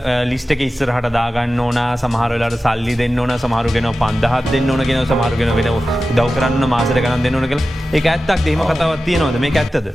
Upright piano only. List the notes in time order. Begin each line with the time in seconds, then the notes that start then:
4.45 A#3 D#4 G#4 C#5
5.09 A#3 G4 G#4 C5
5.48 A#3 G4 G#4 C5
5.86 A#3 G4 G#4 D#5
6.39 A#3 C#4 G#4 C5
6.78 A#3 C#4 G#4 C5
9.13 G3 C#4 F4 C5